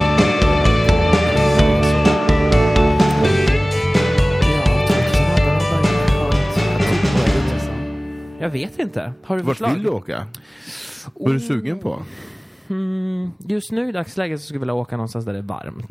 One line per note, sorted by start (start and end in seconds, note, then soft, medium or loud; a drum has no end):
0.00 0.25 D2 loud
0.00 0.42 D3 medium
0.00 0.16 A3 medium
0.00 0.16 D4 medium
0.00 0.17 F#4 medium
0.00 0.18 A4 loud
0.00 0.19 A4 medium
0.00 0.17 D5 loud
0.00 0.16 D6 medium
0.07 0.42 A3 soft
0.07 0.43 D4 medium
0.07 0.42 F#4 medium
0.16 0.33 A3 medium
0.16 0.33 D4 medium
0.16 0.42 D4 medium
0.16 0.34 F#4 medium
0.16 0.42 F#4 medium
0.16 0.34 A4 medium
0.16 0.65 D5 loud
0.16 0.61 D6 medium
0.16 snare loud
0.16 ride medium
0.40 0.62 D2 loud
0.40 0.88 D3 medium
0.40 0.57 A3 medium
0.40 0.88 A3 medium
0.40 0.57 D4 medium
0.40 0.57 F#4 medium
0.40 0.64 F#4 medium
0.40 0.58 A4 medium
0.40 0.64 A4 medium
0.40 kick loud
0.40 ride medium
0.44 0.90 D4 medium
0.44 0.90 F#4 medium
0.63 0.85 A1 loud
0.63 0.80 A3 loud
0.63 0.80 D4 medium
0.63 0.81 F#4 medium
0.63 0.88 F#4 medium
0.63 0.81 A4 loud
0.63 0.88 B4 medium
0.63 2.97 D5 medium
0.63 2.96 D6 medium
0.63 kick medium
0.63 ride medium
0.87 1.29 E2 loud
0.87 1.24 D3 medium
0.87 1.04 A3 medium
0.87 1.24 A3 medium
0.87 1.04 D4 medium
0.87 1.24 D4 medium
0.87 1.04 F#4 medium
0.87 1.11 F#4 medium
0.87 1.05 A4 medium
0.87 1.12 A4 medium
0.87 kick loud
0.87 ride medium
0.91 1.23 F#4 medium
1.12 1.28 A3 medium
1.12 1.28 D4 medium
1.12 1.36 D4 medium
1.12 1.28 F#4 medium
1.12 1.36 G4 medium
1.12 1.29 A4 medium
1.12 snare loud
1.12 ride medium
1.24 1.59 A3 medium
1.24 1.59 D4 medium
1.24 1.59 F#4 medium
1.34 1.56 C#2 loud
1.34 1.51 A3 medium
1.34 1.51 D4 medium
1.34 1.52 F#4 medium
1.34 1.59 F#4 medium
1.34 1.58 A4 medium
1.34 1.52 A4 loud
1.34 open hi-hat medium
1.34 ride medium
1.57 1.79 D2 loud
1.57 1.94 D3 medium
1.57 1.74 A3 loud
1.57 1.95 A3 medium
1.57 1.74 D4 loud
1.57 1.95 D4 medium
1.57 1.75 F#4 loud
1.57 1.83 F#4 medium
1.57 1.75 A4 loud
1.57 1.82 B4 loud
1.57 kick loud
1.57 ride medium
1.62 1.93 F#4 medium
1.81 2.13 D2 loud
1.81 1.98 A3 medium
1.81 1.98 D4 medium
1.81 1.98 F#4 medium
1.81 2.05 F#4 medium
1.81 1.98 A4 medium
1.81 2.04 A4 medium
1.81 ride medium
1.95 2.29 A3 medium
1.95 2.30 D4 medium
1.95 2.30 F#4 medium
2.04 2.21 A3 medium
2.04 2.22 D4 medium
2.04 2.22 F#4 medium
2.04 2.29 F#4 medium
2.04 2.29 A4 medium
2.04 2.22 A4 loud
2.04 snare loud
2.04 ride medium
2.27 2.49 D2 medium
2.27 2.75 D3 medium
2.27 2.45 A3 medium
2.27 2.76 A3 medium
2.27 2.45 D4 medium
2.27 2.77 D4 medium
2.27 2.53 E4 medium
2.27 2.45 F#4 medium
2.27 2.53 G4 medium
2.27 2.46 A4 loud
2.27 kick loud
2.27 ride medium
2.32 2.77 F#4 medium
2.51 2.73 A1 loud
2.51 2.68 A3 loud
2.51 2.68 D4 loud
2.51 2.77 D4 medium
2.51 2.69 F#4 loud
2.51 2.77 F#4 medium
2.51 2.69 A4 loud
2.51 kick medium
2.51 ride medium
2.75 2.96 D2 medium
2.75 3.12 D3 medium
2.75 2.92 A3 loud
2.75 3.12 A3 medium
2.75 2.92 D4 medium
2.75 3.12 D4 medium
2.75 2.92 F#4 medium
2.75 3.22 F#4 medium
2.75 3.11 F#4 medium
2.75 2.93 A4 loud
2.75 3.21 A4 medium
2.75 kick loud
2.75 ride medium
3.00 3.20 D2 medium
3.00 3.16 A3 medium
3.00 3.16 D4 medium
3.00 3.16 F#4 medium
3.00 3.17 A4 loud
3.00 snare loud
3.00 ride medium
3.12 3.48 A3 medium
3.12 3.48 D4 medium
3.12 3.48 F#4 medium
3.22 3.44 F#1 medium
3.22 3.39 A3 medium
3.22 3.39 D4 medium
3.22 3.40 F#4 medium
3.22 3.48 F#4 medium
3.22 3.47 G4 medium
3.22 3.47 A4 medium
3.22 3.40 B4 loud
3.22 open hi-hat medium
3.22 ride medium
3.47 3.77 G1 loud
3.47 3.83 G3 medium
3.47 3.84 B3 medium
3.47 3.72 D4 medium
3.47 3.83 D4 medium
3.47 3.83 G4 medium
3.47 3.96 A4 medium
3.47 3.71 A4 medium
3.47 kick medium
3.47 closed hi-hat medium
3.71 3.95 G4 medium
3.71 3.95 B4 medium
3.71 closed hi-hat medium
3.83 3.93 F#1 medium
3.83 4.32 G3 soft
3.83 4.31 B3 soft
3.83 4.32 D4 soft
3.83 4.30 G4 soft
3.94 4.15 E1 medium
3.94 4.19 D4 medium
3.94 4.19 A4 medium
3.94 4.42 B4 medium
3.94 snare medium
3.94 closed hi-hat medium
4.18 4.59 F#1 medium
4.18 4.43 A4 medium
4.18 4.42 C#5 medium
4.18 kick medium
4.18 closed hi-hat medium
4.31 4.65 G3 soft
4.31 4.66 B3 soft
4.31 4.67 D4 soft
4.31 4.66 G4 soft
4.42 4.66 G4 medium
4.42 4.66 B4 medium
4.42 6.75 D5 medium
4.42 kick medium
4.42 closed hi-hat medium
4.66 4.86 G1 medium
4.66 5.01 G3 medium
4.66 5.02 B3 medium
4.66 5.01 D4 medium
4.66 4.89 F#4 medium
4.66 5.00 G4 medium
4.66 4.90 A4 medium
4.66 kick medium
4.66 closed hi-hat medium
4.89 5.10 E1 medium
4.89 5.14 D4 medium
4.89 5.13 G4 medium
4.89 snare medium
4.89 closed hi-hat medium
5.01 5.35 G3 soft
5.01 5.37 B3 soft
5.01 5.37 D4 medium
5.01 5.37 G4 medium
5.13 5.33 F#1 medium
5.13 5.37 F#4 medium
5.13 5.36 A4 medium
5.13 kick medium
5.13 open hi-hat medium
5.36 5.67 G1 medium
5.36 5.72 G3 medium
5.36 5.73 B3 medium
5.36 5.61 D4 medium
5.36 5.73 D4 medium
5.36 5.72 G4 medium
5.36 5.60 A4 loud
5.36 kick loud
5.36 closed hi-hat medium
5.60 5.84 G4 soft
5.60 5.84 B4 medium
5.60 closed hi-hat medium
5.72 5.82 F#1 medium
5.72 6.21 G3 soft
5.72 6.21 B3 soft
5.72 6.21 D4 medium
5.72 6.19 G4 medium
5.83 6.10 A1 medium
5.83 6.08 D4 medium
5.83 6.08 A4 medium
5.83 snare medium
5.83 closed hi-hat medium
6.08 6.48 G1 medium
6.08 6.32 A4 medium
6.08 6.31 C#5 medium
6.08 kick medium
6.08 closed hi-hat medium
6.20 6.54 G3 soft
6.20 6.56 B3 soft
6.20 6.56 D4 soft
6.20 6.55 G4 medium
6.31 6.55 G4 medium
6.31 6.55 B4 medium
6.31 kick medium
6.31 snare soft
6.55 6.76 A1 medium
6.55 6.91 G3 medium
6.55 6.92 B3 medium
6.55 6.91 D4 medium
6.55 6.78 F#4 soft
6.55 6.89 G4 medium
6.55 6.79 A4 medium
6.55 snare medium
6.79 6.99 G1 medium
6.79 7.24 D4 soft
6.79 7.23 G4 medium
6.79 snare medium
6.91 7.28 G3 soft
6.91 7.27 B3 soft
6.91 7.27 D4 soft
6.91 7.26 G4 medium
6.91 snare medium
7.03 7.23 C#2 medium
7.03 snare medium
7.16 snare medium
7.24 11.73 D2 medium
7.24 11.75 D3 medium
7.24 11.79 F#3 medium
7.24 8.65 D4 medium
7.24 kick medium
7.24 snare medium
7.24 splash medium
7.31 11.82 A3 medium
7.31 11.86 D4 medium